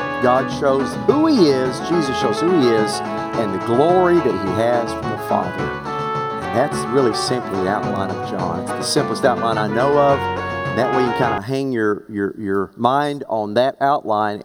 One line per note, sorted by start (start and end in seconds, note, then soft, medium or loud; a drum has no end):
0.00 0.32 E2 medium
0.00 0.50 E3 medium
0.00 0.34 B3 medium
0.00 0.78 B3 medium
0.00 0.34 D4 medium
0.00 0.22 E4 medium
0.00 0.22 G#4 medium
0.00 0.34 G#4 medium
0.00 0.22 B4 medium
0.00 0.80 C#5 medium
0.00 0.23 D5 medium
0.10 pandeiro soft
0.22 0.35 E4 soft
0.22 0.36 G#4 soft
0.22 0.36 B4 medium
0.22 0.36 D5 medium
0.22 pandeiro medium
0.35 0.49 B1 medium
0.35 0.61 B3 medium
0.35 0.61 D4 medium
0.35 0.46 E4 medium
0.35 0.47 G#4 medium
0.35 0.61 G#4 medium
0.35 0.47 B4 medium
0.35 0.47 D5 medium
0.35 pandeiro soft
0.51 0.88 E2 loud
0.51 1.06 B2 medium
0.51 pandeiro medium
0.67 0.91 B3 medium
0.67 0.91 D4 medium
0.67 0.91 G#4 medium
0.67 0.78 G#4 soft
0.67 0.78 B4 soft
0.67 0.79 D5 soft
0.67 pandeiro soft
0.78 0.92 E4 medium
0.78 0.93 G#4 medium
0.78 0.92 B4 medium
0.78 0.91 D5 medium
0.78 pandeiro medium
0.92 1.05 B1 medium
0.92 1.32 G#3 medium
0.92 1.32 C#4 medium
0.92 1.32 E4 medium
0.92 1.07 G#4 soft
0.92 1.07 B4 soft
0.92 1.06 D5 soft
0.92 pandeiro medium
1.08 1.45 A1 medium
1.08 1.62 A2 soft
1.08 5.27 A3 loud
1.08 1.34 A4 medium
1.08 1.35 C#5 medium
1.08 1.35 E5 medium
1.08 1.36 G#5 medium
1.08 pandeiro medium
1.24 pandeiro soft
1.35 1.51 D4 medium
1.35 1.77 A4 soft
1.35 1.78 C#5 medium
1.35 1.78 E5 medium
1.35 1.78 G#5 medium
1.35 pandeiro medium
1.49 1.62 A1 medium
1.49 1.73 G#3 medium
1.49 1.74 C#4 medium
1.49 1.81 E4 medium
1.49 1.74 E4 medium
1.49 pandeiro medium
1.65 2.01 E2 medium
1.65 2.18 E3 medium
1.65 pandeiro medium
1.79 1.89 G#3 medium
1.79 1.89 C#4 medium
1.79 1.89 E4 medium
1.79 1.94 F#4 medium
1.79 1.91 C#5 soft
1.79 1.91 E5 soft
1.79 1.92 G#5 soft
1.79 pandeiro soft
1.92 2.09 G#3 medium
1.92 2.09 C#4 medium
1.92 2.09 E4 medium
1.92 2.35 G#4 loud
1.92 2.05 A4 medium
1.92 2.05 C#5 medium
1.92 2.05 E5 medium
1.92 2.04 G#5 medium
1.92 pandeiro medium
2.05 2.18 E2 medium
2.05 2.20 C#5 soft
2.05 2.20 E5 soft
2.05 2.19 G#5 soft
2.05 pandeiro soft
2.20 2.57 A1 medium
2.20 2.74 A2 medium
2.20 2.44 G#3 medium
2.20 2.45 C#4 medium
2.20 2.45 E4 medium
2.20 2.47 A4 medium
2.20 2.48 C#5 medium
2.20 2.49 E5 medium
2.20 2.49 G#5 medium
2.20 pandeiro medium
2.36 2.50 A4 medium
2.36 pandeiro soft
2.47 2.72 G#3 medium
2.47 2.72 C#4 soft
2.47 2.72 E4 medium
2.47 2.63 F#4 medium
2.47 2.60 A4 soft
2.47 2.61 C#5 soft
2.47 2.61 E5 soft
2.47 2.62 G#5 medium
2.47 pandeiro medium
2.61 2.74 E2 medium
2.61 2.91 G#4 medium
2.61 2.72 A4 medium
2.61 2.72 C#5 medium
2.61 2.72 E5 medium
2.61 2.72 G#5 medium
2.61 pandeiro soft
2.76 3.13 A1 medium
2.76 3.31 E3 medium
2.76 2.94 G#3 medium
2.76 2.94 C#4 medium
2.76 2.94 E4 medium
2.76 pandeiro medium
2.92 3.07 F#4 medium
2.92 3.04 C#5 soft
2.92 3.05 E5 soft
2.92 3.05 G#5 soft
2.92 pandeiro soft
3.04 3.29 G#3 medium
3.04 3.29 C#4 medium
3.04 5.03 E4 medium
3.04 3.29 E4 medium
3.04 3.18 A4 medium
3.04 3.18 C#5 medium
3.04 3.17 E5 medium
3.04 3.17 G#5 medium
3.04 pandeiro medium
3.17 3.31 E2 medium
3.17 3.33 C#5 soft
3.17 3.32 E5 soft
3.17 3.32 G#5 soft
3.17 pandeiro medium
3.33 3.70 A1 medium
3.33 3.87 A2 soft
3.33 3.72 C#4 soft
3.33 3.72 E4 medium
3.33 3.60 A4 medium
3.33 3.60 C#5 medium
3.33 3.61 E5 medium
3.33 3.61 G#5 medium
3.33 pandeiro medium
3.48 pandeiro soft
3.61 4.03 A4 soft
3.61 4.03 C#5 soft
3.61 4.03 E5 soft
3.61 4.03 G#5 medium
3.61 pandeiro medium
3.73 3.87 A1 medium
3.73 4.13 C#4 medium
3.73 4.13 E4 medium
3.73 pandeiro medium
3.89 4.26 E2 medium
3.89 4.44 E3 soft
3.89 pandeiro medium
4.04 4.17 C#5 soft
4.04 4.17 E5 soft
4.04 4.18 G#5 soft
4.04 pandeiro soft
4.17 4.70 C#4 medium
4.17 4.70 E4 medium
4.17 4.31 A4 medium
4.17 4.31 C#5 medium
4.17 4.30 E5 medium
4.17 4.29 G#5 medium
4.17 pandeiro medium
4.30 4.43 E2 medium
4.30 4.45 C#5 soft
4.30 4.45 E5 soft
4.30 4.44 G#5 soft
4.30 pandeiro medium
4.45 4.83 A1 medium
4.45 5.00 A2 medium
4.45 4.72 A4 medium
4.45 4.73 C#5 medium
4.45 4.73 E5 medium
4.45 4.74 G#5 medium
4.45 pandeiro medium
4.61 pandeiro soft
4.73 4.98 G#3 soft
4.73 4.98 C#4 medium
4.73 4.98 E4 medium
4.73 4.85 A4 soft
4.73 4.85 C#5 soft
4.73 4.85 E5 soft
4.73 4.86 G#5 medium
4.73 pandeiro medium
4.86 5.00 E2 medium
4.86 4.97 A4 medium
4.86 4.97 C#5 medium
4.86 4.97 E5 medium
4.86 4.97 G#5 medium
4.86 pandeiro soft
5.02 5.39 A1 medium
5.02 5.56 E3 soft
5.02 5.26 G#3 soft
5.02 5.27 C#4 soft
5.02 5.27 E4 soft
5.02 5.16 F#4 medium
5.02 pandeiro medium
5.17 5.44 G#4 medium
5.17 5.28 C#5 soft
5.17 5.28 E5 soft
5.17 5.28 G#5 soft
5.17 pandeiro soft
5.29 5.54 G#3 medium
5.29 5.54 C#4 soft
5.29 5.55 E4 medium
5.29 5.43 A4 medium
5.29 5.41 C#5 medium
5.29 5.41 E5 medium
5.29 5.40 G#5 medium
5.29 pandeiro medium
5.41 5.56 A1 medium
5.41 5.81 B4 loud
5.41 5.57 C#5 soft
5.41 5.57 E5 soft
5.41 5.56 G#5 soft
5.41 pandeiro medium
5.58 6.07 D2 medium
5.58 6.13 D3 soft
5.58 7.85 F#3 medium
5.58 5.76 A3 soft
5.58 5.76 C#4 soft
5.58 5.84 F#4 medium
5.58 5.76 F#4 medium
5.58 5.85 A4 medium
5.58 5.85 C#5 medium
5.58 5.86 D5 medium
5.58 pandeiro medium
5.73 pandeiro soft
5.81 5.87 B4 medium
5.85 6.13 A3 medium
5.85 6.14 C#4 soft
5.85 6.28 F#4 soft
5.85 6.14 F#4 medium
5.85 6.41 A4 medium
5.85 6.28 A4 soft
5.85 6.28 C#5 medium
5.85 6.28 D5 medium
5.85 pandeiro medium
5.99 pandeiro medium
6.15 6.64 A1 medium
6.15 6.69 A2 medium
6.15 pandeiro medium
6.30 6.68 A3 medium
6.30 6.68 C#4 medium
6.30 6.69 F#4 medium
6.30 6.43 A4 soft
6.30 6.43 C#5 soft
6.30 6.43 D5 soft
6.30 pandeiro soft
6.42 6.56 F#4 medium
6.42 6.73 G4 medium
6.42 6.57 A4 medium
6.42 6.57 C#5 medium
6.42 6.55 D5 medium
6.42 pandeiro medium
6.55 6.71 A4 soft
6.55 6.71 C#5 soft
6.55 6.70 D5 soft
6.55 pandeiro soft
6.71 6.96 D2 medium
6.71 7.26 D3 medium
6.71 6.96 A3 medium
6.71 6.96 C#4 medium
6.71 6.87 F#4 medium
6.71 6.98 F#4 medium
6.71 6.96 F#4 medium
6.71 6.99 A4 medium
6.71 6.99 C#5 medium
6.71 7.00 D5 medium
6.71 pandeiro medium
6.86 7.13 A4 medium
6.86 pandeiro soft
6.98 7.23 D2 medium
6.98 7.26 A3 medium
6.98 7.26 C#4 soft
6.98 7.11 F#4 medium
6.98 7.27 F#4 medium
6.98 7.11 A4 medium
6.98 7.12 C#5 medium
6.98 7.12 D5 medium
6.98 pandeiro medium
7.11 7.22 F#4 medium
7.11 7.29 G4 medium
7.11 7.22 A4 medium
7.11 7.23 C#5 medium
7.11 7.23 D5 medium
7.11 pandeiro soft
7.27 7.76 A1 medium
7.27 7.82 A2 soft
7.27 7.44 F#4 medium
7.27 pandeiro medium
7.42 7.66 A3 medium
7.42 7.67 C#4 medium
7.42 7.56 E4 medium
7.42 7.67 F#4 medium
7.42 7.56 A4 soft
7.42 7.57 C#5 soft
7.42 7.56 D5 soft
7.42 pandeiro soft
7.54 8.40 F#4 medium
7.54 7.69 F#4 medium
7.54 7.70 A4 medium
7.54 7.69 C#5 medium
7.54 7.68 D5 medium
7.54 pandeiro medium
7.67 8.07 F#3 medium
7.67 8.08 B3 soft
7.67 8.08 D#4 medium
7.67 7.84 A4 soft
7.67 7.83 C#5 soft
7.67 7.83 D5 soft
7.67 pandeiro medium
7.83 8.32 G#1 loud
7.83 8.38 G#2 soft
7.83 8.40 B3 medium
7.83 8.11 F#4 medium
7.83 8.12 G#4 medium
7.83 8.12 B4 medium
7.83 8.12 D#5 medium
7.83 pandeiro medium
7.98 pandeiro soft
8.09 8.54 F#4 soft
8.09 pandeiro medium
8.13 8.54 G#4 soft
8.13 8.54 B4 soft
8.13 8.54 D#5 soft
8.23 8.64 F#3 medium
8.23 8.64 B3 medium
8.23 8.64 D#4 medium
8.23 pandeiro medium
8.39 8.88 G#1 medium
8.39 8.95 D#3 soft
8.39 8.69 B3 medium
8.39 pandeiro medium
8.54 8.67 G#4 soft
8.54 8.68 B4 soft
8.54 8.68 D#5 soft
8.54 pandeiro soft
8.67 8.85 F#3 medium
8.67 8.94 A#3 medium
8.67 8.85 B3 medium
8.67 8.86 D#4 medium
8.67 8.82 F#4 medium
8.67 8.81 G#4 medium
8.67 8.80 B4 medium
8.67 8.80 D#5 medium
8.67 pandeiro medium
8.80 8.95 G#4 soft
8.80 8.95 B4 soft
8.80 8.95 D#5 soft
8.80 pandeiro medium
8.95 9.21 G1 medium
8.95 9.51 G3 medium
8.95 9.78 A3 medium
8.95 9.14 B3 medium
8.95 9.23 F4 medium
8.95 9.14 F4 medium
8.95 9.23 G4 medium
8.95 9.14 A4 medium
8.95 9.24 B4 medium
8.95 9.24 D5 medium
8.95 pandeiro medium
9.11 pandeiro soft
9.23 9.48 G1 medium
9.23 9.51 B3 soft
9.23 9.36 F4 medium
9.23 9.51 F4 medium
9.23 9.36 G4 soft
9.23 9.51 A4 medium
9.23 9.36 B4 medium
9.23 9.37 D5 medium
9.23 pandeiro medium
9.36 9.47 F4 medium
9.36 9.47 G4 medium
9.36 9.47 B4 medium
9.36 9.48 D5 medium
9.36 pandeiro soft
9.52 10.01 C#2 medium
9.52 9.61 A4 medium
9.52 pandeiro medium
9.67 9.92 B3 medium
9.67 9.92 F4 medium
9.67 9.79 G4 soft
9.67 9.92 A4 medium
9.67 9.79 B4 soft
9.67 9.96 B4 medium
9.67 9.80 D5 soft
9.67 pandeiro soft
9.79 9.93 F4 medium
9.79 9.93 G4 medium
9.79 9.93 B4 medium
9.79 9.92 D5 medium
9.79 pandeiro medium
9.92 10.46 A#3 medium
9.92 10.46 F4 medium
9.92 10.08 G4 soft
9.92 10.47 G#4 medium
9.92 10.38 A#4 medium
9.92 10.08 B4 soft
9.92 10.07 D5 soft
9.92 pandeiro medium
10.09 10.58 F#1 medium
10.09 10.63 F#3 soft
10.09 11.38 C#4 medium
10.09 10.37 F4 medium
10.09 10.36 A#4 medium
10.09 10.36 C#5 medium
10.09 10.37 F#5 medium
10.09 pandeiro medium
10.24 pandeiro soft
10.36 10.79 A#4 soft
10.36 10.83 C#5 loud
10.36 10.79 C#5 medium
10.36 10.79 F#5 medium
10.36 pandeiro medium
10.50 10.89 A#3 medium
10.50 10.89 F4 medium
10.50 10.89 G#4 medium
10.50 pandeiro medium
10.65 11.14 C#2 medium
10.65 11.20 C#3 soft
10.65 pandeiro medium
10.80 11.08 G#4 medium
10.80 10.92 A#4 soft
10.80 10.93 C#5 soft
10.80 10.93 F#5 soft
10.80 pandeiro soft
10.92 11.38 A#3 medium
10.92 11.06 F4 medium
10.92 11.38 F4 soft
10.92 11.38 G#4 medium
10.92 11.07 A#4 medium
10.92 11.07 C#5 medium
10.92 11.06 F#5 medium
10.92 pandeiro medium
11.06 11.25 A#4 medium
11.06 11.21 A#4 soft
11.06 11.21 C#5 soft
11.06 11.21 F#5 soft
11.06 pandeiro medium
11.22 11.38 F#1 medium
11.22 11.38 F#3 medium
11.22 11.38 F4 medium
11.22 11.38 G#4 medium
11.22 11.38 A#4 medium
11.22 11.38 C#5 medium
11.22 11.38 F#5 medium
11.22 pandeiro medium